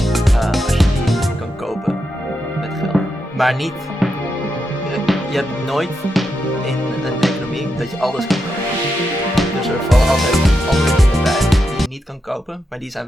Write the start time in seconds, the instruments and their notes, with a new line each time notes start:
0.00 fingered electric bass A#1, synth arpeggio sound G3, analog polysynth F4 G#4 C5 D#5, open hi-hat
0.15 synth arpeggio sound A#3, cross-stick, closed hi-hat, cabasa
0.27 synth arpeggio sound C3, kick, snare, closed hi-hat, cabasa
0.42 fingered electric bass A#1, synth arpeggio sound D#3, closed hi-hat, cabasa
0.53 synth arpeggio sound C4, analog polysynth F4 G#4 C5 D#5, cross-stick, open hi-hat
0.68 fingered electric bass F1, synth arpeggio sound A#3, closed hi-hat, cabasa
0.80 synth arpeggio sound C3, kick, snare, closed hi-hat, high tom, cabasa
0.95 synth arpeggio sound C4, analog polysynth F4 G#4 C5 G5, closed hi-hat, high tom, cabasa
1.07 fingered electric bass A#2, synth arpeggio sound D#3, analog polysynth F4 G4 A#4 F5, open hi-hat, mid tom
1.22 synth arpeggio sound C3, closed hi-hat, mid tom, cabasa
1.34 synth arpeggio sound D3, string section D#4 G4 D5 F5, crash
1.49 synth arpeggio sound D#3
1.61 synth arpeggio sound F3
1.75 synth arpeggio sound G3
1.87 synth arpeggio sound D3, snare
2.02 analog polysynth D#3 F4 G4 A#4 D5, synth arpeggio sound D#3
2.14 analog polysynth D#3 F4 G4 A#4 C5, synth arpeggio sound F3
2.29 synth arpeggio sound G3
2.41 synth arpeggio sound D3
2.56 synth arpeggio sound D#3
2.68 analog polysynth D#3 F4 G4, synth arpeggio sound F3
2.83 synth arpeggio sound G3
2.95 synth arpeggio sound D3, snare
3.10 synth arpeggio sound D#3
3.21 string section D3 C4 G#4 A#4, synth arpeggio sound F3
3.36 synth arpeggio sound G#3
3.48 synth arpeggio sound C3
3.63 synth arpeggio sound D3
3.75 synth arpeggio sound F3
3.90 synth arpeggio sound G#3
4.02 synth arpeggio sound C3, snare
4.16 synth arpeggio sound D3, analog polysynth D3 F4 G#4 C5 F5
4.28 analog polysynth D3 F4 G#4 C5 D5, synth arpeggio sound F3
4.44 synth arpeggio sound G#3
4.56 synth arpeggio sound C3
4.70 synth arpeggio sound D3
4.82 synth arpeggio sound F3
4.97 synth arpeggio sound G#3
5.09 synth arpeggio sound C3, snare
5.24 synth arpeggio sound D3
5.36 synth arpeggio sound F3
5.51 synth arpeggio sound G#3
5.63 synth arpeggio sound C3, string section D#4
5.78 synth arpeggio sound D3
5.90 synth arpeggio sound D#3
6.04 synth arpeggio sound G3
6.16 synth arpeggio sound C3, snare
6.31 analog polysynth C3 D#4 G4 A#4 D5, synth arpeggio sound D3
6.42 analog polysynth C3 D#4 G4 A#4 C5, synth arpeggio sound D#3
6.58 synth arpeggio sound G3
6.70 synth arpeggio sound C3
6.85 synth arpeggio sound D3
6.96 analog polysynth C3 D#4 G4 A#4 D5, synth arpeggio sound D#3
7.12 synth arpeggio sound G3
7.23 synth arpeggio sound C3, snare
7.38 synth arpeggio sound D3
7.51 synth arpeggio sound D#3
7.65 synth arpeggio sound G3
7.77 synth arpeggio sound D3, string section A#3 G4 F5, noise sweep
7.92 synth arpeggio sound F3
8.04 synth arpeggio sound G3
8.19 synth arpeggio sound A#3
8.30 synth arpeggio sound D3, snare
8.45 synth arpeggio sound F3, analog polysynth F4 G4 A#4 F5
8.57 synth arpeggio sound G3, analog polysynth F4 G4 A#4 D5
8.72 synth arpeggio sound A#3
8.84 synth arpeggio sound D3
8.99 synth arpeggio sound F3
9.11 synth arpeggio sound D3, analog polysynth F4 G4 A#4 D5
9.26 synth arpeggio sound G3
9.38 synth arpeggio sound F3, snare
9.52 synth arpeggio sound G3, analog polysynth F4 G4 A#4 G5
9.64 analog polysynth D#3 F4 G4 A#4 F5, synth arpeggio sound A#3
9.80 synth arpeggio sound D4
9.90 fingered electric bass D#2, synth arpeggio sound D3, analog polysynth F4 G4 A#4 D5, string section F4 D5 G5, tenor saxophone C5, kick, closed hi-hat, crash, downlifter, cabasa
10.06 synth arpeggio sound D#3, cabasa
10.18 synth arpeggio sound F3, open hi-hat
10.33 fingered electric bass D#2, synth arpeggio sound G3, cross-stick, closed hi-hat, cabasa
10.45 synth arpeggio sound D3, tenor saxophone A#4, kick, snare, closed hi-hat, cabasa
10.59 synth arpeggio sound D#3, analog polysynth F4 G4 A#4 D5, closed hi-hat, cabasa
10.71 fingered electric bass D#2, synth arpeggio sound F3, analog polysynth F4 G4 A#4 C5, open hi-hat
10.87 synth arpeggio sound G3, cross-stick, closed hi-hat, cabasa
10.99 synth arpeggio sound D3, tenor saxophone G4, muted fingered electric bass stroke, kick, closed hi-hat, cabasa
11.14 fingered electric bass D#2, synth arpeggio sound D#3, closed hi-hat, cabasa
11.25 synth arpeggio sound F3, analog polysynth F4 G4 A#4 D5, tenor saxophone G4, open hi-hat
11.40 fingered electric bass A#1, synth arpeggio sound G3, closed hi-hat, cabasa
11.52 synth arpeggio sound D3, kick, snare, closed hi-hat, cabasa
11.67 synth arpeggio sound D#3, cabasa
11.79 fingered electric bass D2, synth arpeggio sound F3, string section G#4 D5 C6, open hi-hat